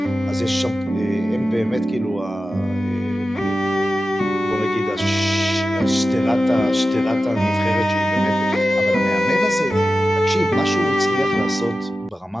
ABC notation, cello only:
X:1
M:3/4
L:1/8
Q:1/4=75
K:G
V:1 name="Cello"
C2 A,3 z | B,2 G2 F2 | E2 C4 | _E3 c B2 |
A2 G3 z |]